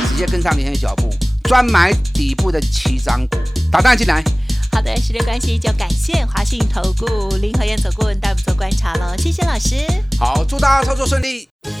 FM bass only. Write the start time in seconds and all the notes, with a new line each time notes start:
0.27 G#1
0.74 G#1
1.21 G#1
1.68 D#2
2.15 G#1
2.62 G#1
3.09 G#1
3.56 D#2
4.02 G#1
4.49 G#1
4.96 G#1
5.43 D#2
5.90 G#1
6.37 G#1
6.84 G#1
7.31 G#1
7.77 G#1
8.24 G#1
8.71 G#1
9.18 D#2
9.65 G#1
10.12 G#1
10.59 G#1
11.06 D#2